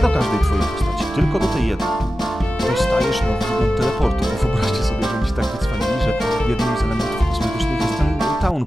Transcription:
0.00 0.13 D2 loud
0.00 0.23 A4 medium
0.00 0.23 A4 loud
0.00 kick medium
0.18 0.30 A3 medium
0.18 0.30 D4 medium
0.18 0.30 F4 loud
0.18 0.84 G4 medium
0.18 0.84 G4 loud
0.18 snare medium
0.31 snare soft
0.41 0.65 D2 loud
0.41 kick medium
0.51 snare soft
0.59 0.71 A3 medium
0.59 0.71 D4 medium
0.59 0.70 F4 medium
0.59 snare loud
0.81 1.05 D2 loud
0.81 1.03 F4 medium
0.81 1.05 F4 medium
0.81 kick loud
0.81 snare soft
0.90 snare soft
1.00 1.11 A3 medium
1.00 1.11 D4 medium
1.00 1.82 E4 loud
1.00 1.83 E4 medium
1.00 1.11 G4 medium
1.00 snare loud
1.21 1.33 D3 loud
1.21 kick medium
1.40 1.53 A1 medium
1.40 1.51 A3 medium
1.40 1.51 D4 medium
1.40 1.51 E4 medium
1.40 snare medium
1.50 snare medium
1.60 1.73 D2 medium
1.60 kick medium
1.80 1.91 A3 loud
1.80 1.92 D4 medium
1.80 1.91 F4 loud
1.80 snare loud
1.91 snare soft
2.00 2.25 E2 loud
2.00 kick medium
2.00 snare soft
2.19 2.31 A3 medium
2.19 2.31 D4 medium
2.19 2.31 F4 medium
2.19 snare medium
2.40 2.65 F2 loud
2.40 2.64 A4 medium
2.40 2.60 A4 medium
2.40 kick medium
2.59 2.71 A3 medium
2.59 2.72 C4 medium
2.59 2.72 F4 medium
2.59 2.81 C5 medium
2.59 snare loud
2.64 3.00 C5 loud
2.79 2.93 F3 loud
2.79 3.03 C5 loud
2.79 kick medium
2.79 snare soft
2.90 snare soft
3.00 3.13 C2 medium
3.00 3.12 A3 medium
3.00 3.12 C4 medium
3.00 3.12 F4 medium
3.00 3.24 A#4 medium
3.00 3.25 A#4 loud
3.00 snare medium
3.11 snare medium
3.21 3.33 F2 medium
3.21 3.42 A4 medium
3.21 3.42 A4 loud
3.21 kick medium
3.41 3.52 A3 medium
3.41 3.52 C4 medium
3.41 3.52 F4 loud
3.41 4.05 A4 loud
3.41 3.80 A4 medium
3.41 snare loud
3.52 snare soft
3.61 3.85 G2 medium
3.61 kick medium
3.81 3.92 A3 medium
3.81 3.92 C4 medium
3.81 3.92 F4 medium
3.81 4.00 A4 medium
3.81 snare medium
4.02 4.26 C2 loud
4.02 4.25 G4 medium
4.02 4.21 G4 medium
4.02 kick medium
4.21 4.61 G3 medium
4.21 4.33 C4 medium
4.21 4.33 E4 medium
4.21 4.32 A4 medium
4.21 4.36 A4 medium
4.21 snare loud
4.30 4.38 A#4 medium
4.30 snare soft
4.36 5.02 A4 loud
4.36 4.79 A4 medium
4.42 4.54 C3 loud
4.42 kick medium
4.62 4.74 G2 medium
4.62 5.01 G3 medium
4.62 4.72 C4 medium
4.62 4.72 E4 medium
4.62 snare medium
4.72 snare medium
4.82 4.94 C2 loud
4.82 5.02 A4 medium
4.82 kick medium
5.02 5.39 G3 loud
5.02 5.12 C4 medium
5.02 5.12 G4 loud
5.02 snare loud
5.22 5.46 C2 loud
5.22 kick medium
5.22 snare soft
5.40 5.67 G3 medium
5.40 5.51 C4 medium
5.40 5.51 E4 medium
5.40 snare medium
5.53 snare soft
5.61 5.86 D2 loud
5.61 5.82 A#4 loud
5.61 5.83 A#4 medium
5.61 kick medium
5.72 snare soft
5.80 5.91 A3 medium
5.80 5.91 D4 medium
5.80 5.91 F4 medium
5.80 6.20 C5 loud
5.80 6.01 C5 loud
5.80 snare loud
5.91 snare soft
6.01 6.13 D3 loud
6.01 6.22 C5 loud
6.01 kick medium
6.20 6.35 A1 medium
6.20 6.31 A3 medium
6.20 6.32 D4 medium
6.20 6.31 G4 medium
6.20 6.39 A#4 loud
6.20 6.41 A#4 loud
6.20 snare medium
6.30 snare medium
6.37 6.53 D2 medium
6.37 6.53 A4 loud
6.37 6.64 A4 medium
6.37 kick medium
6.55 6.61 A4 medium
6.59 6.71 A3 medium
6.59 6.71 D4 medium
6.59 7.20 G4 loud
6.59 6.72 G4 loud
6.59 6.71 G4 medium
6.59 snare loud
6.69 6.77 F4 medium
6.76 7.02 G4 medium
6.80 7.05 D2 loud
6.80 kick medium
6.90 snare soft
6.99 7.11 A3 medium
6.99 7.11 D4 medium
6.99 7.12 F4 medium
6.99 7.24 G4 medium
6.99 snare medium
7.18 7.45 D2 loud
7.18 7.41 F4 medium
7.18 kick loud
7.18 snare soft
7.30 snare soft
7.40 7.51 A3 medium
7.40 7.51 D4 medium
7.40 8.21 E4 loud
7.40 8.02 E4 medium
7.40 7.51 F4 medium
7.40 snare medium
7.51 snare soft
7.60 7.73 D3 loud
7.60 kick medium
7.60 snare soft
7.79 7.92 A1 loud
7.79 7.91 A3 medium
7.79 7.91 D4 medium
7.79 7.91 F4 medium
7.79 snare medium
7.90 snare medium
8.01 8.13 D2 medium
8.01 8.21 G4 medium
8.01 kick medium
8.19 8.30 A3 loud
8.19 8.31 D4 medium
8.19 8.31 G4 loud
8.19 snare loud
8.31 snare soft
8.40 8.51 D2 loud
8.40 kick medium
8.40 snare soft

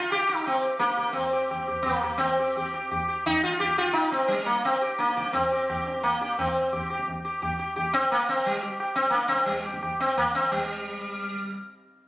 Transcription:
0.00 0.11 F4 medium
0.10 0.29 G4 medium
0.10 tabla na medium
0.29 0.46 D#4 medium
0.45 0.62 C4 medium
0.45 tabla na medium
0.63 0.78 G4 soft
0.79 1.12 A#3 medium
0.79 0.96 G4 soft
0.79 tabla te medium
0.89 tabla te medium
0.97 1.14 G4 soft
0.97 tabla ke medium
1.08 tabla te medium
1.13 1.82 C4 medium
1.13 tabla tin medium
1.13 tabla ge medium
1.33 1.49 G4 soft
1.51 1.66 G4 soft
1.51 tabla na medium
1.51 tabla ge medium
1.68 1.84 G4 soft
1.68 tabla ge soft
1.83 2.17 A#3 medium
1.83 2.02 G4 soft
1.83 tabla na medium
1.83 tabla ge medium
2.04 2.20 G4 soft
2.04 tabla ge soft
2.18 2.68 C4 medium
2.18 tabla na loud
2.18 tabla ge medium
2.39 2.55 G4 soft
2.56 2.73 G4 soft
2.56 tabla tin medium
2.56 tabla ge medium
2.74 2.90 G4 soft
2.74 tabla na medium
2.91 3.07 G4 soft
2.91 tabla tin medium
2.91 tabla ge medium
3.08 3.24 G4 soft
3.26 3.43 D#4 loud
3.26 tabla na medium
3.26 tabla ge medium
3.43 3.59 F4 medium
3.43 tabla ge medium
3.60 3.78 G4 loud
3.60 tabla tin medium
3.60 tabla ge medium
3.78 3.96 F4 loud
3.78 tabla na medium
3.93 4.11 D#4 loud
3.93 tabla na medium
4.12 4.30 C4 medium
4.28 4.47 G3 medium
4.28 tabla te medium
4.46 4.65 A#3 medium
4.46 tabla te medium
4.65 4.81 C4 medium
4.65 tabla na medium
4.81 4.98 G4 soft
4.98 5.33 A#3 medium
4.98 tabla te medium
5.08 tabla te medium
5.16 5.33 G4 soft
5.16 tabla ke medium
5.26 tabla te medium
5.33 6.03 C4 medium
5.33 tabla tin medium
5.33 tabla ge medium
5.52 5.68 G4 soft
5.69 5.84 G4 soft
5.69 tabla na medium
5.69 tabla ge medium
5.85 6.02 G4 soft
5.85 tabla te medium
6.03 6.38 A#3 medium
6.03 tabla na medium
6.03 tabla ge medium
6.21 6.37 G4 soft
6.21 tabla te medium
6.39 6.87 C4 medium
6.39 tabla na loud
6.39 tabla ge medium
6.73 6.89 G4 soft
6.73 tabla tin medium
6.73 tabla ge medium
6.90 7.06 G4 soft
6.90 tabla na medium
6.99 tabla ke medium
7.08 tabla tin medium
7.08 tabla ge medium
7.25 7.41 G4 soft
7.42 7.58 G4 soft
7.42 tabla na medium
7.42 tabla ge medium
7.59 7.75 G4 soft
7.76 7.92 G4 soft
7.76 tabla tin medium
7.76 tabla ge medium
7.93 8.11 C4 loud
7.93 tabla na medium
8.12 8.28 A#3 loud
8.12 tabla na medium
8.29 8.46 C4 loud
8.46 8.62 G3 medium
8.46 tabla na medium
8.63 8.79 G4 soft
8.80 8.96 G4 soft
8.80 tabla na medium
8.96 9.10 C4 loud
9.10 9.28 A#3 loud
9.10 tabla te medium
9.23 tabla te medium
9.28 9.47 C4 loud
9.28 tabla ke medium
9.40 tabla te medium
9.46 9.63 G3 medium
9.46 tabla tin medium
9.46 tabla ge medium
9.65 9.81 G4 soft
9.65 tabla na medium
9.74 tabla ke medium
9.82 9.98 G4 soft
9.82 tabla na medium
9.82 tabla ge medium
10.00 10.17 C4 loud
10.00 tabla te medium
10.18 10.34 A#3 loud
10.18 tabla na medium
10.18 tabla ge medium
10.35 10.52 C4 loud
10.35 tabla ge medium
10.52 11.50 G3 medium
10.52 tabla na loud
10.52 tabla ge loud

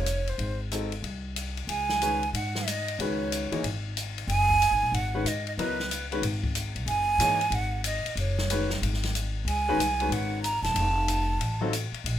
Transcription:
0.00 0.36 F1 medium
0.00 0.31 C#5 medium
0.06 hi-hat pedal soft
0.06 ride medium
0.27 0.61 C5 medium
0.27 ride soft
0.38 1.00 G#1 medium
0.38 ride medium
0.72 0.90 G#3 medium
0.72 0.90 C4 medium
0.72 0.90 D#4 medium
0.72 0.90 F#4 medium
0.72 0.90 A4 medium
0.72 hi-hat pedal medium
0.72 ride medium
0.92 ride soft
1.02 1.65 C2 medium
1.02 ride soft
1.36 hi-hat pedal medium
1.36 ride medium
1.57 ride soft
1.67 2.29 C#2 medium
1.67 2.29 G#5 loud
1.67 ride medium
1.89 snare soft
2.02 2.20 D#3 medium
2.02 2.20 G#3 medium
2.02 2.20 C#4 medium
2.02 2.20 F#4 medium
2.02 2.20 B4 medium
2.02 hi-hat pedal medium
2.02 ride medium
2.23 ride soft
2.33 2.95 G#2 medium
2.33 2.69 F#5 medium
2.33 ride medium
2.55 snare medium
2.67 3.01 D#5 medium
2.67 hi-hat pedal medium
2.67 ride medium
2.88 ride soft
2.99 3.48 C#2 medium
2.99 3.48 D#3 medium
2.99 3.48 G#3 medium
2.99 3.48 C#4 medium
2.99 3.48 F#4 medium
2.99 3.49 B4 medium
2.99 3.64 C#5 medium
2.99 ride medium
3.32 hi-hat pedal medium
3.32 ride medium
3.52 3.62 E3 medium
3.52 3.62 A#3 medium
3.52 3.62 D#4 medium
3.52 3.62 G#4 medium
3.52 3.62 C#5 medium
3.52 muted upright bass stroke soft
3.52 ride soft
3.63 4.25 G#1 medium
3.63 ride medium
3.97 hi-hat pedal medium
3.97 ride medium
4.18 ride soft
4.27 4.68 F#1 medium
4.27 4.96 G#5 loud
4.27 ride medium
4.50 kick medium
4.62 hi-hat pedal medium
4.62 ride medium
4.71 4.81 G#1 medium
4.83 4.91 B1 medium
4.92 5.22 G#1 medium
4.92 5.28 F#5 loud
4.92 ride medium
5.14 5.24 D#3 medium
5.14 5.24 G#3 medium
5.14 5.24 C#4 medium
5.14 5.25 F#4 medium
5.14 5.25 B4 medium
5.24 5.55 G#2 medium
5.24 5.47 D#5 medium
5.24 hi-hat pedal medium
5.24 ride medium
5.47 5.53 D#5 medium
5.47 ride soft
5.58 6.19 C#2 medium
5.58 5.77 F#3 medium
5.58 5.77 B3 medium
5.58 5.77 E4 medium
5.58 5.77 A#4 medium
5.58 6.07 B4 medium
5.58 5.77 D#5 medium
5.58 ride medium
5.80 snare soft
5.91 hi-hat pedal medium
5.91 ride medium
6.12 6.22 D#3 medium
6.12 6.22 G#3 medium
6.12 6.22 C#4 medium
6.12 6.22 F#4 medium
6.12 6.22 B4 medium
6.12 ride soft
6.22 6.71 G#1 medium
6.22 ride medium
6.44 kick medium
6.55 hi-hat pedal medium
6.55 ride medium
6.75 6.85 B1 medium
6.75 ride soft
6.86 7.16 F#1 medium
6.86 7.56 G#5 loud
6.86 ride medium
7.18 7.49 G#2 medium
7.18 7.38 E3 medium
7.18 7.38 A#3 medium
7.18 7.38 D#4 medium
7.18 7.38 G#4 medium
7.18 7.39 C#5 medium
7.18 hi-hat pedal medium
7.18 ride medium
7.41 ride soft
7.50 8.00 G#1 medium
7.50 ride medium
7.55 7.85 F#5 medium
7.84 8.15 D#5 medium
7.84 hi-hat pedal medium
7.84 ride medium
8.05 muted upright bass stroke soft
8.05 ride soft
8.15 8.77 F#1 medium
8.15 8.78 C#5 medium
8.15 ride medium
8.38 snare medium
8.50 8.68 D#3 medium
8.50 8.68 G#3 medium
8.50 8.68 C#4 medium
8.50 8.68 F#4 medium
8.50 8.69 B4 medium
8.50 hi-hat pedal medium
8.50 ride medium
8.70 snare medium
8.82 9.43 G#1 medium
8.82 ride medium
8.94 snare soft
9.03 snare soft
9.03 ride medium
9.15 hi-hat pedal medium
9.15 ride medium
9.45 9.75 C#2 medium
9.45 10.14 G#5 loud
9.45 ride medium
9.69 9.78 D#3 medium
9.69 9.78 G#3 medium
9.69 9.78 C#4 medium
9.69 9.78 F#4 medium
9.69 9.78 B4 loud
9.77 10.08 C2 medium
9.77 hi-hat pedal medium
9.77 ride medium
10.00 10.41 D#3 medium
10.00 10.42 G#3 medium
10.00 10.42 C#4 medium
10.00 10.41 F#4 medium
10.00 10.42 B4 medium
10.00 ride soft
10.09 10.59 G#1 medium
10.09 10.43 F#5 medium
10.09 ride medium
10.43 10.62 A#5 loud
10.43 hi-hat pedal medium
10.43 ride medium
10.62 10.74 E1 medium
10.62 11.68 A5 loud
10.62 snare soft
10.62 ride soft
10.74 11.36 F1 medium
10.74 ride medium
11.08 hi-hat pedal medium
11.08 ride medium
11.39 11.89 A1 medium
11.39 ride medium
11.61 11.71 F#3 medium
11.61 11.71 C4 medium
11.61 11.71 D#4 medium
11.61 11.71 F4 medium
11.61 11.71 A4 medium
11.73 hi-hat pedal medium
11.73 ride medium
11.92 muted upright bass stroke soft
11.92 ride soft
12.04 12.19 A#1 medium
12.04 ride medium

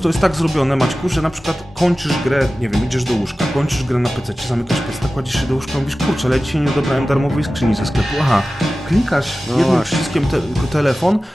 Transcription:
0.14 0.42 G1 medium
0.14 kick loud
0.14 closed hi-hat medium
0.47 0.74 G1 medium
0.47 closed hi-hat medium
0.80 1.07 G1 medium
0.80 snare loud
0.80 closed hi-hat medium
1.12 1.39 G1 medium
1.12 kick medium
1.12 closed hi-hat medium
1.44 1.72 G1 medium
1.44 closed hi-hat medium
1.77 2.04 G1 medium
1.77 closed hi-hat medium
2.09 2.36 G1 medium
2.09 snare loud
2.09 closed hi-hat medium
2.41 2.69 G1 medium
2.41 kick medium
2.41 closed hi-hat medium
2.73 3.01 F1 loud
2.73 kick loud
2.73 closed hi-hat medium
3.06 3.34 F1 medium
3.06 closed hi-hat medium
3.39 3.67 F1 medium
3.39 snare loud
3.39 closed hi-hat loud
3.72 3.99 F1 medium
3.72 kick medium
3.72 closed hi-hat medium
4.05 4.32 G1 medium
4.05 closed hi-hat medium
4.38 4.65 G1 medium
4.38 closed hi-hat medium
4.69 4.97 G1 medium
4.69 snare loud
4.69 closed hi-hat medium
4.87 snare soft
5.02 5.29 G1 medium
5.02 kick medium
5.02 closed hi-hat medium
5.34 5.62 D2 loud
5.34 kick loud
5.34 closed hi-hat medium
5.68 5.95 D2 medium
5.68 closed hi-hat medium
6.00 6.27 D2 loud
6.00 snare loud
6.00 closed hi-hat medium
6.32 6.59 D2 medium
6.32 kick medium
6.32 closed hi-hat medium
6.65 6.92 F1 medium
6.65 snare medium
6.83 snare medium
6.97 7.25 F1 medium
6.97 high tom medium
7.13 high tom medium
7.30 7.58 D2 medium
7.30 mid tom medium
7.46 mid tom medium
7.62 7.90 F#1 medium
7.62 floor tom medium
7.78 floor tom medium
7.95 8.25 G1 loud
7.95 kick loud
7.95 crash loud
8.27 8.58 G1 medium
8.27 open hi-hat medium
8.60 8.90 G1 medium
8.60 snare loud
8.60 open hi-hat medium
8.93 9.23 G1 medium
8.93 kick medium
8.93 open hi-hat medium
9.26 9.56 G1 medium
9.26 open hi-hat medium
9.59 9.88 G1 medium
9.59 open hi-hat medium
9.91 10.21 G1 medium
9.91 snare loud
9.91 open hi-hat medium
10.23 10.53 E1 medium
10.23 kick medium
10.23 open hi-hat medium
10.55 11.12 G1 medium
10.55 kick loud
10.55 open hi-hat medium
10.88 open hi-hat medium

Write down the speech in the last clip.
to jest tak zrobione, Maćku, że na przykład kończysz grę, nie wiem, idziesz do łóżka, kończysz grę na PC, zamykasz PC, kładziesz się do łóżka mówisz, kurczę, ale ja dzisiaj nie odebrałem darmowej skrzyni ze sklepu. Aha, klikasz no jednym właśnie. przyciskiem te telefon,